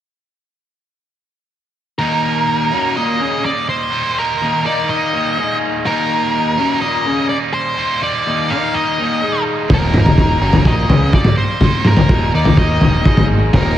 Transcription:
1.98 overdriven electric guitar D#2 D#3, distorted electric guitar D#2 A#2 D#3 G3 A#3 D#4, lead electric guitar A#4
2.71 distorted electric guitar D#2 A#2 D#3 G3 A#3 D#4, overdriven electric guitar F#2 F#3
2.96 overdriven electric guitar A#2 A#3, lead electric guitar D#5
3.20 overdriven electric guitar C#3 C#4
3.45 lead electric guitar D5
3.69 lead electric guitar C5
3.90 distorted electric guitar D#2 A#2 D#3 G3 A#3 D#4
4.19 lead electric guitar A#4
4.42 overdriven electric guitar D#2 D#3
4.63 distorted electric guitar D#2 A#2 D#3 G3 A#3 D#4, overdriven electric guitar D#3 D#4, lead electric guitar D5
4.90 lead electric guitar D#5
5.13 overdriven electric guitar D#2 D#3
5.37 overdriven electric guitar G#2 G#3
5.85 distorted electric guitar D#2 A#2 D#3 G3 A#3 D#4, overdriven electric guitar D#2 D#3, lead electric guitar A#4
6.57 distorted electric guitar D#2 A#2 D#3 G3 A#3 D#4, overdriven electric guitar F#2 F#3
6.81 overdriven electric guitar A#2 A#3, lead electric guitar D#5
7.06 overdriven electric guitar C#3 C#4
7.29 lead electric guitar D5
7.54 lead electric guitar C5
7.77 distorted electric guitar D#2 A#2 D#3 G3 A#3 D#4
8.03 lead electric guitar D5
8.27 overdriven electric guitar D#2 D#3
8.48 distorted electric guitar D#2 A#2 D#3 G3 A#3 D#4, overdriven electric guitar D#3 D#4, lead electric guitar F5
8.74 lead electric guitar D#5
8.98 overdriven electric guitar D#2 D#3
9.21 overdriven electric guitar G#2 G#3
9.68 fingered electric bass D#1, distorted electric guitar D#2 A#2 D#3 G3 A#3 D#4, overdriven electric guitar D#2 D#3, kick, floor tom
9.74 lead electric guitar A#4
9.94 mid tom
10.06 floor tom
10.18 kick
10.41 fingered electric bass F#1, distorted electric guitar D#2 A#2 D#3 G3 A#3 D#4, overdriven electric guitar F#2 F#3
10.53 floor tom
10.65 fingered electric bass A#1, overdriven electric guitar A#2 A#3, lead electric guitar D#5, kick
10.89 fingered electric bass C#2, overdriven electric guitar C#3 C#4, floor tom
11.13 lead electric guitar D5, kick
11.24 floor tom, mid tom
11.38 lead electric guitar C5
11.61 distorted electric guitar D#2 A#2 D#3 G3 A#3 D#4, kick, floor tom
11.85 lead electric guitar A#4, mid tom
11.97 floor tom
12.09 fingered electric bass D#1, overdriven electric guitar D#2 D#3, kick
12.33 fingered electric bass D#2, distorted electric guitar A#2 D#3 G3 A#3 D#4, overdriven electric guitar D#3 D#4, lead electric guitar D5
12.37 distorted electric guitar D#2
12.45 floor tom
12.57 lead electric guitar D#5, kick
12.81 fingered electric bass D#1, overdriven electric guitar D#2 D#3, floor tom
13.05 fingered electric bass G#1, overdriven electric guitar G#2 G#3, kick
13.17 floor tom, mid tom
13.53 fingered electric bass D#1, overdriven electric guitar D#2 D#3, distorted electric guitar D#2 A#2 D#3 G3 A#3 D#4, lead electric guitar A#4, kick, floor tom

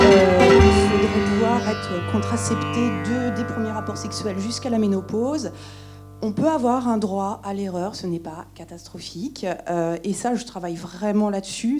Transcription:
Already playing: tanpura G2 D3 G3
0.00 sitar A3, tabla ge
0.11 sitar G3
0.21 sitar G4, tabla te
0.28 tanpura G2, sitar G4, tabla te
0.40 sitar A#3, tabla ke
0.49 sitar A3, tabla te
0.59 tanpura D3, sitar G3, tabla na, tabla ge
1.05 tanpura G3
1.52 tanpura G3
2.00 tanpura G2
2.46 tanpura D3

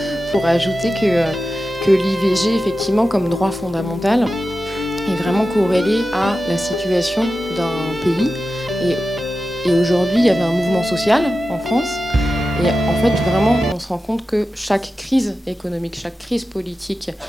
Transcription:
Already playing: upright piano G2 D3 G3 D4, lead electric guitar D5
0.33 upright piano C3, lead electric guitar E5
0.82 upright piano G3
1.26 lead electric guitar D5
1.32 upright piano E4, lead electric guitar C5
1.81 upright piano G4
2.30 upright piano E4
2.79 upright piano G4
3.29 upright piano E4
3.78 upright piano G3
4.27 upright piano G2, lead electric guitar A4
4.76 upright piano D3
5.25 upright piano B3
5.75 upright piano D4, lead electric guitar B4
6.23 upright piano B3, lead electric guitar D5
6.73 upright piano G4
7.22 upright piano B3, lead electric guitar A4
7.72 upright piano D3
8.19 upright piano C3, lead electric guitar C5
8.68 upright piano G3, lead electric guitar D5
9.19 upright piano C4, lead electric guitar C5
9.68 upright piano E4, lead electric guitar D5
10.17 upright piano D3, lead electric guitar E5
10.67 upright piano A3
11.16 upright piano D4
11.65 upright piano F#4, lead electric guitar F5
12.14 fretless electric bass D2, steel-string acoustic guitar D3, upright piano D3, string section F4 A4 D5 D6, kick, crash
12.39 steel-string acoustic guitar A3
12.63 upright piano A3, steel-string acoustic guitar F4, lead electric guitar E5, ride
12.88 steel-string acoustic guitar D4
13.12 steel-string acoustic guitar A3, upright piano F4, snare, ride
13.37 steel-string acoustic guitar D4
13.61 fretless electric bass D2, steel-string acoustic guitar F4, lead electric guitar D5, ride

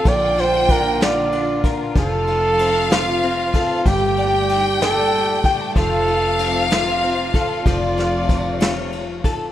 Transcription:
Already playing: clean electric guitar F3 C4 F4 A4, string section F4
0.05 fingered electric bass A#1, clean electric guitar A#2, string section D3 A#3, flugelhorn D5, violin section G5, kick, ride
0.37 clean electric guitar F4, flugelhorn C5, snare, ride
0.68 clean electric guitar D4, flugelhorn A#4, kick, ride
1.01 clean electric guitar F4, flugelhorn D5, snare, ride
1.32 clean electric guitar D4, ride
1.64 clean electric guitar A#4, kick, ride
1.95 fingered electric bass F1, string section C3 A3, clean electric guitar F3, flugelhorn A4, violin section F5, kick, ride
2.27 clean electric guitar F4, ride
2.59 clean electric guitar C4, ride
2.90 clean electric guitar F4, flugelhorn F4, snare, ride
3.22 clean electric guitar C4, ride
3.54 clean electric guitar A4, kick, ride
3.86 fingered electric bass G1, string section A#2 A3 G4, clean electric guitar G3, flugelhorn G4, violin section G5, kick, ride
4.17 clean electric guitar D5, ride
4.49 ride
4.80 flugelhorn A4, clean electric guitar D5, snare, ride
5.13 ride
5.44 clean electric guitar G5, kick, ride
5.60 clean electric guitar A5
5.76 fingered electric bass F1, string section C3 F4, clean electric guitar F3, flugelhorn A4, violin section F5, kick, ride
6.08 clean electric guitar F4, ride
6.39 clean electric guitar C4, ride
6.70 clean electric guitar F4, flugelhorn F4, snare, ride
7.03 clean electric guitar C4, ride
7.34 clean electric guitar A4, kick, ride
7.66 fingered electric bass F1, string section C3 A3, clean electric guitar F3, flugelhorn F4, violin section D5, kick, ride
7.97 clean electric guitar F4, snare, ride
8.29 kick, ride
8.60 clean electric guitar F4, violin section C#5, snare, ride
8.92 ride
9.24 clean electric guitar A4, kick, ride

